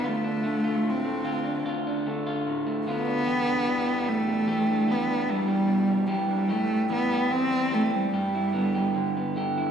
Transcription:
<<
  \new Staff \with { instrumentName = "Cello" } { \time 4/4 \key d \dorian \tempo 4 = 74 a4 c'4 r4. b8~ | b4 a4 b8 g4 g8 | a8 b8 c'8 a16 g4.~ g16 r8 | }
  \new Staff \with { instrumentName = "Clean electric guitar" } { \time 4/4 \key d \dorian << { f'16 d'16 a16 f'8 a16 f'16 d'16 f'16 d'16 a16 f'8 a16 f'16 d'16 | g'16 d'16 g16 g'8 g16 g'16 d'16 g'16 d'16 g16 g'8 g16 g'16 d'16 | g'8 g16 g'8 g16 g'16 c'16 g'16 e'16 b16 g'8 b16 g'16 e'16 | } \\ { d,8 d8 a,8 d8 d,8 d8 a,8 d8 | e,8 e8 b,8 e8 e,8 e8 b,8 e8 | a,8 e8 e,8 e8 g,8 d8 d8 d8 | } >> }
>>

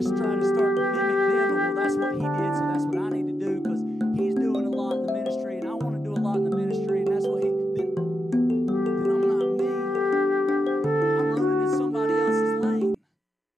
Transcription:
<<
  \new Staff \with { instrumentName = "Flute" } { \time 12/8 \key g \major \tempo 4. = 111 g'1. | d'2 r1 | r1. | r1. |
g'2~ g'8 g'2.~ g'8 | a'4. fis'4. a'2~ a'8 r8 | }
  \new Staff \with { instrumentName = "Kalimba" } { \time 12/8 \key g \major << { <fis' a'>8 a'8 g'4 b'4. a'4. r8 c''8~ | c''8 e'8 d'4 fis'4. e'4. r8 g'8~ | g'8 d''8 c''4 e''4. e'4. r8 g'8~ | g'8 a'8 g'4 b'4. fis'4. r8 a'8~ |
a'8 a'8 g'4 b'4. a'4. r8 c''8~ | c''8 e'8 d'4. r4 e'4. r8 g'8 | } \\ { g4 r8 g'4 g'4 r8 d'4 d'4 | d4 r8 d'4 d'4 r8 a4 a4 | c'4 r8 c''4 c''8 r4 d4 a4 | g4 r8 g'4 g'8 r4 e4 b4 |
g4 r8 g'4 g'4 r8 d'4 d'4 | d4 r8 d'4 d'4 r8 a4 a4 | } >> }
>>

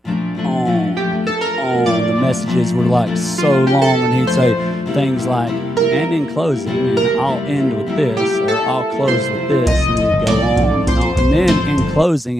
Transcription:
<<
  \new Staff \with { instrumentName = "Synth keys" } { \time 4/4 \key bes \major \tempo 4 = 100 r4. g'8 a'16 bes'8. d''8. r16 | r4. f'8 g'16 a'8. c''8. r16 | r4. bes'8 r4. bes'8 | r4. g'8 a'4 c''4 |
ees''4 d''4 c''8 c''8 c''4 | }
  \new Staff \with { instrumentName = "Nylon-string guitar" } { \time 4/4 \key bes \major <bes, f a d'>8 <bes, f a d'>8 <bes, f a d'>8 <bes, f a d'>16 <f a d'>8 <f d'>8 <f a d'>16 <bes, f a d'>8 <bes, f a d'>16 <f a d'>16 | <bes, f a d'>8 <bes, f a d'>8 <bes, f a d'>8 <bes, f a d'>16 <f a d'>8 <f a d'>8 <f a d'>16 <bes, f a d'>8 <bes, f a d'>16 <f a d'>16 | <c g bes e'>8 <c g bes e'>8 <c g bes e'>8 <c g bes e'>16 <g bes e'>8 <g bes e'>8 <g bes e'>16 <c g bes e'>8 <c g bes e'>16 <g bes e'>16 | <c g bes e'>8 <c g bes e'>8 <c g bes e'>8 <c g bes e'>16 <g bes e'>8 <g bes e'>8 <g bes e'>16 <c g bes e'>8 <c g bes e'>16 <g bes e'>16 |
<f c' ees' a'>8 <f c' ees' a'>8 <f c' ees' a'>8 <f c' ees' a'>16 <c' ees' a'>8 <c' ees' a'>8 <c' ees' a'>16 <f c' ees' a'>8 <f c' ees' a'>16 <c' ees' a'>16 | }
  \new Staff \with { instrumentName = "Picked electric bass" } { \clef bass \time 4/4 \key bes \major r1 | r1 | r1 | r1 |
f,,8. g,,16 c,8 a,,8 f,8 f,,8 a,,8 g,,8 | }
  \new DrumStaff \with { instrumentName = "Drums" } \drummode { \time 4/4 r4 r4 r4 r4 | r4 r4 r4 r4 | r4 r4 r4 r4 | r4 r4 r4 r4 |
<hh bd>8 hh8 <hh sn>8 <hh bd>8 <hh bd>16 hh16 <hh bd>8 <hh sn>8 hh8 | }
>>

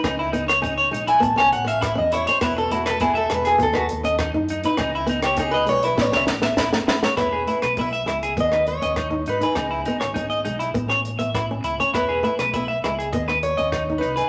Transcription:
<<
  \new Staff \with { instrumentName = "Steel-string acoustic guitar" } { \time 4/4 \key e \major \tempo 4 = 101 r4. r16 gis''16 a''16 gis''16 fis''16 f''16 e''16 dis''16 cis''16 c''16 | b'16 a'16 fis'16 a'16 gis'16 a'16 b'16 gis'16 a'16 fis'16 r4. | r8. g'16 gis'16 b'16 cis''16 b'16 cis''16 e''16 r4. | b'4 e''4 dis''8 cis''4 b'16 gis'16~ |
gis'4.~ gis'16 r2 r16 | b'4 e''4 dis''8 cis''4 b'16 gis'16 | }
  \new Staff \with { instrumentName = "Clean electric guitar" } { \time 4/4 \key e \major dis'16 e'16 dis'16 cis''16 dis'16 cis''16 dis'16 e'16 r16 cis''16 r16 e''16 e'16 r16 e'16 cis''16 | e'16 r16 e'16 b'16 e'16 e''16 r16 gis'16 r16 b'16 r16 dis''16 dis'16 r16 dis'16 b'16 | dis'16 e'16 dis'16 cis''16 dis'16 dis''16 r16 e'16 r16 cis''16 r16 e''16 e'16 r16 e'16 cis''16 | e'16 gis'16 e'16 b'16 e'16 e''16 e'16 gis'16 r16 b'16 r16 dis''16 dis'16 r16 dis'16 b'16 |
dis'16 e'16 dis'16 cis''16 dis'16 dis''16 dis'16 e'16 r16 cis''16 r16 e''16 e'16 r16 e'16 cis''16 | e'16 gis'16 e'16 b'16 e'16 e''16 e'16 gis'16 r16 b'16 r16 dis''16 dis'16 r16 dis'16 b'16 | }
  \new Staff \with { instrumentName = "Nylon-string guitar" } { \time 4/4 \key e \major cis'8 b8 cis'8 gis8 b16 cis'8 r8 cis'8 cis'16 | b8 a8 b8 gis8 b16 r8 cis'8 dis'8 dis'16 | cis'8 b8 cis'8 gis8 b16 cis'8 b8 a8 a16 | b8 a8 b8 gis8 b16 dis'8 cis'8 dis'8 dis'16 |
cis'8 b8 cis'8 gis8 b16 cis'8 b8 cis'8 cis'16 | b8 a8 b8 gis8 b16 r8 cis'8 dis'8 dis'16 | }
  \new Staff \with { instrumentName = "Fingered electric bass" } { \clef bass \time 4/4 \key e \major cis,4. ais,,8 a,,16 cis,16 a,,8. e,8 r16 | e,,4. e,,8 dis,16 dis,16 dis,8. fis,8 r16 | cis,4. b,,8 a,,16 cis,16 a,,8. fis,,8 r16 | e,,8 r16 b,,8. cis,8 dis,8. dis,8. gis,16 r16 |
cis,8 r16 gis,,8. b,,8 a,,8. a,,8. cis,16 r16 | e,,8 r16 b,,8. cis,8 dis,8. dis,8. c,16 r16 | }
  \new DrumStaff \with { instrumentName = "Drums" } \drummode { \time 4/4 <hh bd ss>8 hh16 <hh ss>16 <hh bd>8 hh16 hh16 <hh bd>16 ss16 hh16 hh16 <hh bd ss>8 hh16 hh16 | <hh bd ss>8 hh16 <hh ss>16 <hh bd>8 <hh ss>16 hh16 <hh bd>16 ss16 hh16 hh16 <hh bd ss>8 hh16 hh16 | <hh bd ss>8 hh16 <hh ss>16 <hh bd>8 hh16 hh16 <bd sn>16 sn16 sn16 sn16 <bd sn>16 sn16 sn16 sn16 | <hh bd ss>8 hh16 <hh ss>16 <hh bd>8 <hh ss>16 hh16 <hh bd>16 ss16 hh16 hh16 <hh bd ss>8 hh16 hh16 |
<hh bd ss>8 hh16 <hh ss>16 <hh bd>8 hh16 hh16 <hh bd>16 ss16 hh16 hh16 <hh bd ss>8 hh16 hh16 | <hh bd ss>8 hh16 <hh ss>16 <hh bd>8 <hh ss>16 hh16 <hh bd>16 ss16 hh16 hh16 <hh bd ss>8 hh16 hh16 | }
>>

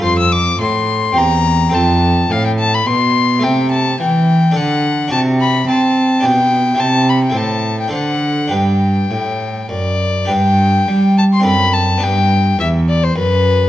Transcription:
<<
  \new Staff \with { instrumentName = "Violin" } { \time 3/4 \key f \lydian \tempo 4 = 106 c'''16 e'''16 d'''8 c'''4 bes''4 | a''4 f''16 g''16 a''16 b''16 c'''4 | \key g \major g''8 a''8 g''4 fis''4 | a''8 b''8 a''4 g''4 |
a''8 b''16 g''16 a''8. g''16 fis''4 | g''2 d''4 | g''4. a''16 c'''16 b''8 a''8 | g''4 e''8 d''16 c''16 b'4 | }
  \new Staff \with { instrumentName = "Harpsichord" } { \time 3/4 \key f \lydian <f' a' c''>2 <c' g' c''>4 | <c' a' c''>2. | \key g \major <a a' e''>2 <d' a' d''>4 | <d' fis' d''>2 <d' g' d''>4 |
<e' g' c''>4 <e' a' c''>4 <d' a' c''>4 | <d' g' b'>2. | <d' g' b'>2 <c' d' a'>4 | <b d' b'>2. | }
  \new Staff \with { instrumentName = "Harpsichord" } { \clef bass \time 3/4 \key f \lydian f,4 a,4 e,4 | f,4 a,4 b,4 | \key g \major c4 e4 d4 | c4 c'4 b,4 |
c4 a,4 d4 | g,4 a,4 fis,4 | g,4 g4 fis,4 | g,4 e,4 fis,4 | }
  \new Staff \with { instrumentName = "Cello" } { \clef bass \time 3/4 \key f \lydian f,4 a,4 e,4 | f,4 a,4 b,4 | \key g \major c4 e4 d4 | c4 c'4 b,4 |
c4 a,4 d4 | g,4 a,4 fis,4 | g,4 g4 fis,4 | g,4 e,4 fis,4 | }
>>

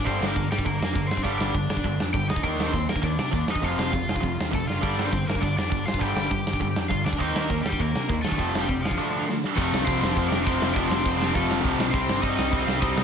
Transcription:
<<
  \new Staff \with { instrumentName = "Overdriven electric guitar" } { \time 4/4 \key f \mixolydian \tempo 4 = 202 <c' c''>8. <bes bes'>8. <g g'>8 <bes bes'>8 <bes bes'>4 <c' c''>8 | <d' d''>8 <d' d''>2~ <d' d''>8 <g' g''>8 <ees' ees''>8 | <d' d''>8. <c' c''>8. <bes bes'>8 <d' d''>8 <d' d''>4 <ees' ees''>8 | <f' f''>8 <f' f''>2~ <f' f''>8 <a' a''>8 <f' f''>8 |
<d' d''>8. <c' c''>8. <bes bes'>8 <d' d''>8 <d' d''>4 <f' f''>8 | <g' g''>8 <g' g''>2~ <g' g''>8 <f' f''>8 <d' d''>8 | <c' c''>8. <bes bes'>8. <g g'>16 <g g'>16 <bes bes'>4. <a a'>8~ | <a a'>8. <g g'>8. <f f'>2 r8 |
<a a'>4 <c' c''>8 <c' c''>4 <d' d''>8 <c' c''>4 | <d' d''>8 <c' c''>4 <c' c''>8 <a a'>4 r4 | <c' c''>4 <ees' ees''>8 <ees' ees''>4 <f' f''>8 <ees' ees''>4 | }
  \new Staff \with { instrumentName = "Distorted electric guitar" } { \clef bass \time 4/4 \key f \mixolydian <g, d g>4 <g, d>8 r8 <g, d>8 r8 <g, d>8 r8 | <g, d g>4 <g, d>8 r8 <g, d>8 r8 <g, d>8 r8 | <ees bes ees'>4 <ees bes>8 r8 <ees bes>8 r8 <ees bes>8 r8 | <f, c f>4 <f, c>8 r8 <f, c>8 r8 <f, c>8 r8 |
<g, d g>4 <g, d>8 r8 <g, d>8 r8 <g, d>8 r8 | <g, d g>4 <g, d>8 r8 <g, d>8 r8 <g, d>8 r8 | <ees bes ees'>4 <ees bes>8 r8 <ees bes>8 r8 <ees bes>8 r8 | <f, c f>4 <f, c>8 r8 <d a d'>4 <d a>8 r8 |
<f, c f>4 <f, c f>4 <f, c f>4 <f, c f>4 | <f, c f>4 <f, c f>4 <f, c f>4 <f, c f>4 | <c g c'>4 <c g c'>4 <c g c'>4 <c g c'>4 | }
  \new Staff \with { instrumentName = "Distorted electric guitar" } { \clef bass \time 4/4 \key f \mixolydian <g, d g>4 <g, d>8 r8 <g, d>8 r8 <g, d>8 r8 | <g, d g>4 <g, d>8 r8 <g, d>8 r8 <g, d>8 r8 | <ees bes ees'>4 <ees bes>8 r8 <ees bes>8 r8 <ees bes>8 r8 | <f, c f>4 <f, c>8 r8 <f, c>8 r8 <f, c>8 r8 |
<g, d g>4 <g, d>8 r8 <g, d>8 r8 <g, d>8 r8 | <g, d g>4 <g, d>8 r8 <g, d>8 r8 <g, d>8 r8 | <ees bes ees'>4 <ees bes>8 r8 <ees bes>8 r8 <ees bes>8 r8 | <f, c f>4 <f, c>8 r8 <d a d'>4 <d a>8 r8 |
<f, c f>4 <f, c f>4 <f, c f>4 <f, c f>4 | <f, c f>4 <f, c f>4 <f, c f>4 <f, c f>4 | <c g c'>4 <c g c'>4 <c g c'>4 <c g c'>4 | }
  \new Staff \with { instrumentName = "Distorted electric guitar" } { \clef bass \time 4/4 \key f \mixolydian r1 | r1 | r1 | r1 |
r1 | r1 | r1 | r1 |
<f, c f>2~ <f, c f>8 <f, c f>8 <f, c f>4 | <f, c f>2~ <f, c f>8 <f, c f>8 <f, c f>4 | <c g c'>2~ <c g c'>8 <c g c'>8 <c g c'>4 | }
  \new Staff \with { instrumentName = "Picked electric bass" } { \clef bass \time 4/4 \key f \mixolydian g,,8 g,,8 g,,8 g,,8 g,,8 f,8 g,,8 g,8 | g,,8 g,,8 g,,8 g,,8 g,,8 f,8 g,,8 d,8 | ees,8 ees,8 ees,8 ees,8 ees,8 c8 ees,8 e,8 | f,,8 f,,8 f,,8 f,,8 f,,8 ees,8 f,,8 fis,,8 |
g,,8 g,,8 g,,8 g,,8 g,,8 f,8 g,,8 g,8 | g,,8 g,,8 g,,8 g,,8 g,,8 f,8 g,,8 d,8 | ees,8 ees,8 ees,8 ees,8 ees,8 c8 ees,8 ees8 | f,,8 f,,8 f,,8 f,,8 r2 |
f,,8 c,8 c,8 f,,8 f,,8 f,,8 f,,8 f,,8 | f,,8 f,,8 f,,4 f,,4 c,8 b,,8 | c,8 g,,8 g,8 c,8 c,8 c,8 c,8 c,8 | }
  \new DrumStaff \with { instrumentName = "Drums" } \drummode { \time 4/4 <hho bd>8 sn8 <hho bd>8 sn16 bd16 <hho bd>8 sn8 <hho bd>8 sn16 bd16 | <hho bd>8 sn8 <hho bd>8 sn16 bd16 <hho bd>8 sn8 <hho bd>8 sn16 bd16 | <hho bd>8 sn8 <hho bd>8 sn16 bd16 <hho bd>8 sn8 <hho bd>8 sn16 bd16 | <hho bd>8 sn8 <hho bd>8 sn16 bd16 <hho bd>8 sn8 <bd sn>8 sn8 |
<hho bd>8 sn8 <hho bd>8 sn16 bd16 <hho bd>8 sn8 <hho bd>8 sn16 bd16 | <hho bd>8 sn8 <hho bd>8 sn16 bd16 <hho bd>8 sn8 <hho bd>8 sn16 bd16 | <hho bd>8 sn8 <hho bd>8 sn16 bd16 <hho bd>8 sn8 <hho bd>8 sn16 bd16 | <hho bd>8 sn8 <hho bd>8 sn16 bd16 r4 sn8 sn8 |
<cymc bd>8 sn8 <cymc bd>8 sn8 <cymc bd>8 sn8 <cymc bd>8 sn8 | <cymc bd>8 sn8 <cymc bd>8 sn8 <cymc bd>8 sn8 <cymc bd>8 sn8 | <cymc bd>8 sn8 <cymc bd>8 sn8 <cymc bd>8 sn8 <cymc bd>8 sn8 | }
>>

